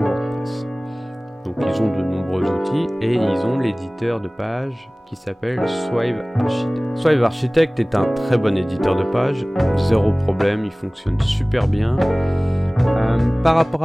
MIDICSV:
0, 0, Header, 1, 4, 480
1, 0, Start_track
1, 0, Time_signature, 4, 2, 24, 8
1, 0, Tempo, 800000
1, 8258, End_track
2, 0, Start_track
2, 0, Title_t, "Upright piano"
2, 0, Program_c, 0, 0
2, 0, Control_c, 0, 64, 127
2, 0, Note_on_c, 0, 47, 63
2, 0, Note_on_c, 0, 59, 56
2, 0, Note_on_c, 0, 62, 63
2, 6, Control_c, 0, 64, 0
2, 14, Note_on_c, 0, 69, 59
2, 32, Note_on_c, 0, 73, 73
2, 103, Control_c, 0, 64, 127
2, 923, Note_off_c, 0, 47, 0
2, 930, Note_off_c, 0, 59, 0
2, 940, Note_off_c, 0, 62, 0
2, 942, Note_on_c, 0, 49, 64
2, 947, Note_off_c, 0, 69, 0
2, 949, Note_on_c, 0, 59, 61
2, 956, Note_off_c, 0, 73, 0
2, 957, Note_on_c, 0, 63, 50
2, 965, Control_c, 0, 64, 0
2, 967, Note_on_c, 0, 68, 64
2, 975, Note_on_c, 0, 73, 78
2, 998, Note_on_c, 0, 64, 64
2, 1008, Note_off_c, 0, 63, 0
2, 1069, Control_c, 0, 64, 127
2, 1430, Note_off_c, 0, 49, 0
2, 1434, Note_off_c, 0, 59, 0
2, 1441, Note_on_c, 0, 55, 69
2, 1442, Note_off_c, 0, 68, 0
2, 1446, Note_off_c, 0, 73, 0
2, 1446, Control_c, 0, 64, 0
2, 1449, Note_on_c, 0, 62, 63
2, 1458, Note_off_c, 0, 64, 0
2, 1458, Note_on_c, 0, 65, 65
2, 1466, Note_on_c, 0, 69, 61
2, 1476, Note_on_c, 0, 71, 72
2, 1540, Control_c, 0, 64, 127
2, 1893, Note_on_c, 0, 54, 61
2, 1909, Note_on_c, 0, 61, 64
2, 1919, Note_off_c, 0, 55, 0
2, 1923, Note_off_c, 0, 62, 0
2, 1926, Control_c, 0, 64, 0
2, 1927, Note_on_c, 0, 64, 58
2, 1928, Note_off_c, 0, 65, 0
2, 1932, Note_off_c, 0, 69, 0
2, 1937, Note_off_c, 0, 71, 0
2, 1942, Note_on_c, 0, 68, 57
2, 1960, Note_on_c, 0, 71, 80
2, 2040, Control_c, 0, 64, 127
2, 3321, Note_off_c, 0, 54, 0
2, 3329, Note_off_c, 0, 61, 0
2, 3338, Note_off_c, 0, 64, 0
2, 3345, Note_on_c, 0, 54, 70
2, 3346, Note_off_c, 0, 68, 0
2, 3352, Note_on_c, 0, 61, 57
2, 3355, Note_off_c, 0, 71, 0
2, 3362, Note_on_c, 0, 64, 65
2, 3366, Control_c, 0, 64, 0
2, 3368, Note_on_c, 0, 68, 66
2, 3377, Note_on_c, 0, 70, 76
2, 3477, Control_c, 0, 64, 127
2, 3809, Note_on_c, 0, 47, 68
2, 3825, Note_on_c, 0, 59, 60
2, 3831, Note_off_c, 0, 54, 0
2, 3835, Note_off_c, 0, 61, 0
2, 3840, Note_off_c, 0, 64, 0
2, 3843, Note_off_c, 0, 68, 0
2, 3843, Note_on_c, 0, 62, 63
2, 3845, Control_c, 0, 64, 0
2, 3848, Note_off_c, 0, 70, 0
2, 3858, Note_on_c, 0, 69, 60
2, 3875, Note_on_c, 0, 73, 76
2, 3946, Control_c, 0, 64, 127
2, 4764, Note_off_c, 0, 47, 0
2, 4772, Note_off_c, 0, 59, 0
2, 4781, Note_off_c, 0, 62, 0
2, 4785, Note_on_c, 0, 49, 67
2, 4789, Note_off_c, 0, 69, 0
2, 4795, Note_on_c, 0, 59, 63
2, 4798, Note_off_c, 0, 73, 0
2, 4803, Note_on_c, 0, 64, 61
2, 4806, Control_c, 0, 64, 0
2, 4810, Note_on_c, 0, 68, 66
2, 4819, Note_on_c, 0, 73, 76
2, 4924, Control_c, 0, 64, 127
2, 5272, Note_off_c, 0, 49, 0
2, 5273, Note_on_c, 0, 55, 69
2, 5276, Note_off_c, 0, 59, 0
2, 5280, Note_off_c, 0, 64, 0
2, 5281, Note_on_c, 0, 62, 63
2, 5284, Note_off_c, 0, 68, 0
2, 5285, Control_c, 0, 64, 0
2, 5288, Note_off_c, 0, 73, 0
2, 5288, Note_on_c, 0, 65, 61
2, 5298, Note_on_c, 0, 69, 59
2, 5306, Note_on_c, 0, 71, 71
2, 5395, Control_c, 0, 64, 127
2, 5734, Note_on_c, 0, 54, 75
2, 5748, Note_on_c, 0, 61, 62
2, 5755, Note_off_c, 0, 55, 0
2, 5759, Note_off_c, 0, 62, 0
2, 5763, Note_off_c, 0, 65, 0
2, 5766, Control_c, 0, 64, 0
2, 5768, Note_off_c, 0, 69, 0
2, 5768, Note_on_c, 0, 64, 63
2, 5772, Note_off_c, 0, 71, 0
2, 5783, Note_on_c, 0, 68, 59
2, 5800, Note_on_c, 0, 71, 75
2, 5877, Control_c, 0, 64, 127
2, 7162, Note_off_c, 0, 54, 0
2, 7169, Note_off_c, 0, 61, 0
2, 7179, Note_off_c, 0, 64, 0
2, 7187, Note_off_c, 0, 68, 0
2, 7187, Note_on_c, 0, 54, 71
2, 7195, Note_off_c, 0, 71, 0
2, 7197, Note_on_c, 0, 61, 73
2, 7205, Note_on_c, 0, 64, 64
2, 7206, Control_c, 0, 64, 0
2, 7213, Note_on_c, 0, 68, 70
2, 7221, Note_on_c, 0, 69, 62
2, 7260, Note_off_c, 0, 69, 0
2, 7260, Note_on_c, 0, 70, 79
2, 7317, Control_c, 0, 64, 127
2, 7656, Note_on_c, 0, 47, 71
2, 7672, Note_off_c, 0, 54, 0
2, 7673, Note_on_c, 0, 59, 62
2, 7677, Note_off_c, 0, 61, 0
2, 7682, Note_off_c, 0, 64, 0
2, 7685, Note_off_c, 0, 68, 0
2, 7685, Control_c, 0, 64, 0
2, 7690, Note_on_c, 0, 61, 56
2, 7705, Note_on_c, 0, 69, 64
2, 7709, Note_off_c, 0, 70, 0
2, 7723, Note_on_c, 0, 73, 84
2, 7728, Note_on_c, 0, 62, 62
2, 7734, Note_off_c, 0, 61, 0
2, 7794, Control_c, 0, 64, 127
2, 8258, Note_off_c, 0, 47, 0
2, 8258, Note_off_c, 0, 59, 0
2, 8258, Note_off_c, 0, 62, 0
2, 8258, Note_off_c, 0, 69, 0
2, 8258, Note_off_c, 0, 73, 0
2, 8258, End_track
3, 0, Start_track
3, 0, Title_t, "Fingered electric bass"
3, 0, Program_c, 1, 33
3, 5759, Note_on_c, 1, 30, 90
3, 6172, Note_off_c, 1, 30, 0
3, 6635, Note_on_c, 1, 32, 84
3, 6914, Note_off_c, 1, 32, 0
3, 6966, Note_on_c, 1, 30, 90
3, 7169, Note_off_c, 1, 30, 0
3, 7199, Note_on_c, 1, 30, 95
3, 7612, Note_off_c, 1, 30, 0
3, 7679, Note_on_c, 1, 35, 98
3, 8092, Note_off_c, 1, 35, 0
3, 8258, End_track
4, 0, Start_track
4, 0, Title_t, "Cajon"
4, 5757, Note_on_c, 9, 36, 113
4, 5817, Note_off_c, 9, 36, 0
4, 5908, Note_on_c, 9, 38, 28
4, 5968, Note_off_c, 9, 38, 0
4, 5997, Note_on_c, 9, 38, 20
4, 6057, Note_off_c, 9, 38, 0
4, 6241, Note_on_c, 9, 38, 107
4, 6245, Note_off_c, 9, 38, 0
4, 6245, Note_on_c, 9, 38, 88
4, 6305, Note_off_c, 9, 38, 0
4, 6391, Note_on_c, 9, 38, 29
4, 6451, Note_off_c, 9, 38, 0
4, 6481, Note_on_c, 9, 38, 27
4, 6541, Note_off_c, 9, 38, 0
4, 6719, Note_on_c, 9, 36, 91
4, 6779, Note_off_c, 9, 36, 0
4, 6876, Note_on_c, 9, 38, 21
4, 6936, Note_off_c, 9, 38, 0
4, 6964, Note_on_c, 9, 36, 94
4, 7024, Note_off_c, 9, 36, 0
4, 7210, Note_on_c, 9, 38, 112
4, 7214, Note_off_c, 9, 38, 0
4, 7214, Note_on_c, 9, 38, 88
4, 7274, Note_off_c, 9, 38, 0
4, 7359, Note_on_c, 9, 38, 25
4, 7419, Note_off_c, 9, 38, 0
4, 7439, Note_on_c, 9, 38, 23
4, 7499, Note_off_c, 9, 38, 0
4, 7676, Note_on_c, 9, 36, 105
4, 7736, Note_off_c, 9, 36, 0
4, 7827, Note_on_c, 9, 38, 25
4, 7887, Note_off_c, 9, 38, 0
4, 7915, Note_on_c, 9, 36, 81
4, 7975, Note_off_c, 9, 36, 0
4, 8161, Note_on_c, 9, 38, 108
4, 8165, Note_off_c, 9, 38, 0
4, 8165, Note_on_c, 9, 38, 87
4, 8225, Note_off_c, 9, 38, 0
4, 8258, End_track
0, 0, End_of_file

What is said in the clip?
WordPress. Donc ils ont de nombreux outils et ils ont l'éditeur de page qui s'appelle Swive Architect. Swive Architect est un très bon éditeur de page, zéro problème, il fonctionne super bien. Euh, par rapport